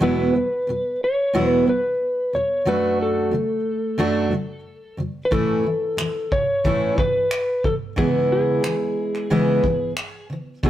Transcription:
0.00 E2 B2 F#3 G#3 B3 E4 B4
0.33 E2 B2 F#3
0.67 E2 B2 F#3
1.04 C#5
1.33 E2 B2 F#3 G#3 B3 E4
1.50 B4
1.66 E2 B2 F#3 B4
2.33 E2 B2 F#3 C#5
2.65 F#2 F#3 A3 D4 F#4 B4
3.02 A4
3.31 F#2 C#3 F#3
3.98 F#2 F#3 A3 D4 F#4
4.31 F#2 C#3 F#3
4.97 F#2 C#3 F#3
5.25 B4
5.31 A2 E3 A3 C#4 E4 A4, kick
5.64 A2 E3
5.97 A2 E3, finger snap
6.32 C#5, kick
6.64 A2 E3 A3 C#4 E4, kick
6.96 A2 E3 B4, kick
7.31 finger snap
7.64 A2 E3 A4, kick
7.96 C#3 E3 G#3 B3 E4 G#4, kick
8.32 G#4
8.63 C#3 E3, finger snap
9.15 finger snap
9.30 C#3 E3 G#3 B3 E4
9.63 C#3 E3, kick
9.97 finger snap
10.30 C#3 E3
10.63 E2 B2 F#3 G#3 B3 E4 G#4, kick

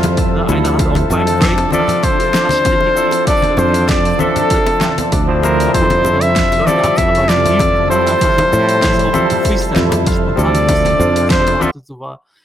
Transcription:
Already playing: F2 F3 G3 C4 E4 F4 A4 C5 E5 A5
0.03 open hi-hat, high bongo, high conga, cabasa
0.17 A4, kick, open hi-hat, cabasa
0.47 D2 G3 C4 E4 F4 A4, high bongo, cabasa
0.65 open hi-hat, cabasa
0.78 F3 C4 D4 F4 D5 E5, kick, open hi-hat, high bongo, cabasa
0.83 A4
0.95 open hi-hat, high conga
1.10 F2 A4, low conga, cabasa
1.27 open hi-hat, high bongo, cabasa
1.42 D4, kick, snare, open hi-hat, cabasa
1.58 open hi-hat, high bongo
1.71 F3 C4 D4 F4 A4 D5 E5, high conga, low conga, cabasa
1.88 open hi-hat, low conga, cabasa
2.03 A4 C5, kick, open hi-hat, high bongo, cabasa
2.20 open hi-hat
2.33 D4, snare, high bongo, cabasa
2.49 open hi-hat, high conga, cabasa
2.65 F4, kick, open hi-hat, low conga, cabasa
2.81 high bongo
2.95 F3 C4 D4 E4 A4, cabasa
3.11 open hi-hat, high bongo, cabasa
3.25 F3 C4 D4 D5 E5, kick, open hi-hat, cabasa
3.29 A4
3.42 open hi-hat, high conga
3.57 F2 F4 C5, high bongo, low conga, cabasa
3.74 open hi-hat, cabasa
3.89 A4 D5, kick, snare, open hi-hat, high bongo, cabasa
4.05 open hi-hat
4.18 F3 C4 D4 A4 E5, high conga, low conga, cabasa
4.36 open hi-hat, high bongo, low conga, cabasa
4.50 F4, kick, open hi-hat, cabasa
4.67 open hi-hat, high bongo
4.81 A4, snare, low conga, cabasa
4.98 open hi-hat, high conga, cabasa
5.12 D2 D4, kick, open hi-hat, high bongo, cabasa
5.27 F3 C4 D4 E4 C5
5.43 F3 C4 D4 E4 F4 A#4 C5, high bongo, cabasa
5.60 open hi-hat, cabasa
5.72 F2 F3 G3 C4 E4 A4 C5 E5 A5, kick, open hi-hat, high bongo, cabasa
5.77 A4
5.90 open hi-hat, high conga
6.04 E4, high bongo, low conga, cabasa
6.21 E5, open hi-hat, cabasa
6.35 F4, kick, snare, open hi-hat, cabasa
6.52 open hi-hat, high bongo
6.66 F3 G3 C4 A4 D5 E5, high conga, low conga, cabasa
6.84 open hi-hat, high bongo, low conga, cabasa
6.96 F2 E4 E5, kick, open hi-hat, cabasa
7.15 open hi-hat
7.28 F4 D5, snare, high bongo, cabasa
7.46 open hi-hat, high conga, cabasa
7.59 A4, kick, open hi-hat, high bongo, low conga, cabasa
7.89 G3 C4 E4 F4 A4 C5, cabasa
8.07 open hi-hat, high bongo, cabasa
8.18 G3 C4 F4 E5, kick, open hi-hat, cabasa
8.22 F3 A4
8.38 open hi-hat, high bongo, high conga
8.52 A2 A4, low conga, cabasa
8.69 open hi-hat, cabasa
8.82 E4, kick, snare, open hi-hat, high bongo, cabasa
8.99 open hi-hat
9.13 F3 G3 C4 F4 A4 E5, high bongo, high conga, low conga, cabasa
9.30 open hi-hat, low conga, cabasa
9.45 A4, kick, open hi-hat, cabasa
9.61 open hi-hat, high bongo
9.76 F2 E4, snare, low conga, cabasa
9.92 open hi-hat, high bongo, high conga, cabasa
10.06 F4, kick, open hi-hat, cabasa
10.36 D2 G3 C4 E4 F4 A4 D5, high bongo, cabasa
10.55 open hi-hat, cabasa
10.65 F3 C4 D4, kick, open hi-hat, high bongo
10.69 A4 D5 E5 A5, cabasa
10.85 open hi-hat, high conga
11.00 F2 F4, low conga, cabasa
11.16 open hi-hat, high bongo, cabasa
11.30 A4 C5, kick, snare, open hi-hat, cabasa
11.47 open hi-hat, high bongo
11.60 F3 C4 D4 F4 A4 E5, high conga, low conga, cabasa

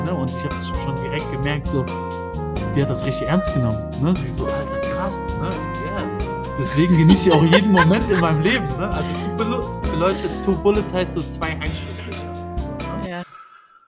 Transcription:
Already playing: F2 F3 A3 D#4 F#4 A4 C5 D#5 F#5
0.05 closed hi-hat, shaker
0.27 closed hi-hat, shaker
0.32 C5
0.51 F2 C#4 G#4 C5, kick, cross-stick, closed hi-hat, shaker
0.71 A#1 A#3 C#4 A#4, kick, closed hi-hat, shaker
0.76 A#4 C5 G#5
0.96 closed hi-hat, shaker
1.19 A#1 C#4 G#4 C5, cross-stick, closed hi-hat, shaker
1.23 G#4
1.42 kick, closed hi-hat, shaker
1.64 F2 F3 C5, kick, closed hi-hat, shaker
1.87 C#4 G#4 A#4 C5, cross-stick, closed hi-hat, shaker
2.11 closed hi-hat, shaker
2.32 D#2, kick, closed hi-hat, shaker
2.37 G#4
2.53 G#1 G#2 F#3 C4 F4 A#4, kick, cross-stick, closed hi-hat, shaker
2.59 C5 F5
2.79 D#5, closed hi-hat, shaker
3.02 G#1, closed hi-hat, shaker
3.24 kick, closed hi-hat, shaker
3.46 D#2 D#3 F#3 C4 F4, kick, cross-stick, closed hi-hat, shaker
3.69 closed hi-hat, shaker
3.92 F#3 C4 F4, closed hi-hat, shaker
4.14 G#1 F3 C4 D#4, kick, cross-stick, closed hi-hat, shaker
4.37 C#2 C#3 F4 C6, kick, closed hi-hat, shaker
4.42 C#5 D#5
4.60 closed hi-hat, shaker
4.65 C#5
4.82 C#2 F3 C4 D#4, cross-stick, closed hi-hat, shaker
5.06 kick, closed hi-hat, shaker
5.10 A#4
5.28 G#1 G#2, kick, closed hi-hat, shaker
5.51 F3 C4 D#4 F4 C5 F5, cross-stick, closed hi-hat, shaker
5.57 C5
5.74 closed hi-hat, shaker
5.97 G2 F#3 A#3 D#4, kick, closed hi-hat, shaker
6.03 G#4
6.17 C2 C3 C4 F#4 A#4, kick, cross-stick, closed hi-hat, shaker
6.23 A#4 D#5
6.43 C5, closed hi-hat, shaker
6.64 C2, closed hi-hat, shaker
6.88 kick, closed hi-hat, shaker
6.93 A#4
7.08 F2 F3 A3 D#4 F#4 A4, kick, cross-stick, closed hi-hat, shaker
7.12 D#4 F#4 A4 F5
7.33 closed hi-hat, shaker
7.55 closed hi-hat, shaker
7.60 A4
7.78 F2 C#4 G#4 C5, kick, cross-stick, closed hi-hat, shaker
7.98 A#1 A#3 C#4 A#4, kick, closed hi-hat, shaker
8.03 C5 G#5
8.07 G#4
8.23 closed hi-hat, shaker
8.45 A#1, cross-stick, closed hi-hat, shaker
8.52 G4
8.68 C#4 G#4 C5, kick, closed hi-hat, shaker
8.75 F4
8.91 F2 F3, kick, closed hi-hat, shaker
9.14 cross-stick, closed hi-hat, shaker
9.20 G#4
9.38 C#4 G#4 C5, closed hi-hat, shaker
9.61 A#1, kick, closed hi-hat, shaker
9.66 A#4
9.81 C#2 C#3 G#3 B3 C#4 E4 G#4 B4, kick, cross-stick, closed hi-hat, shaker
9.86 B4 E5
10.07 G#4, closed hi-hat, shaker
10.29 C#2 G#3 B3 E4, closed hi-hat, shaker
10.33 F#4
10.52 E4, kick, closed hi-hat, shaker
10.72 C2 C3 E3 A#3 D4 A#4 C5, kick, cross-stick, closed hi-hat, shaker
10.78 E5
10.97 E3 A#3 D4, closed hi-hat, shaker
11.20 closed hi-hat, shaker
11.42 E2, kick, cross-stick, closed hi-hat, shaker
11.65 F2 E3 A3 D4, kick, crash, shaker
11.88 closed hi-hat, shaker
12.11 A3 D4, cross-stick, closed hi-hat, shaker
12.16 F4
12.35 closed hi-hat, shaker
12.57 C2 C3, kick, closed hi-hat, shaker
12.61 D4
12.79 C2 E3 A3 D4 E4, cross-stick, closed hi-hat, shaker
13.01 E3 A3 D4, closed hi-hat, shaker

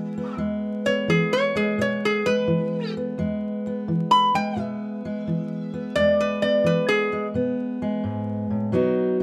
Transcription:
Already playing: E3 G#3 B3 E4
0.18 B3
0.37 E2 G#3
0.86 B3 C#5
1.08 E3 G#4
1.33 C#5
1.55 G#3 G#4
1.78 B2 B3 C#5
2.05 G#4
2.26 G#3 B4
2.48 E3
2.97 B3
3.18 E2 G#3
3.67 B3
3.88 E3
4.11 B5
4.34 G#3 G5
4.56 B2 B3 E5
5.05 G#3
5.27 E3
5.74 B3
5.95 E2 G#3 D5
6.20 B4
6.42 B3 D5
6.64 E3 B4
6.89 G#4
7.13 G#3
7.34 B2 B3
7.82 G#3
8.04 G#2
8.50 A2
8.72 B2 F#3 B3 D#4 F#4

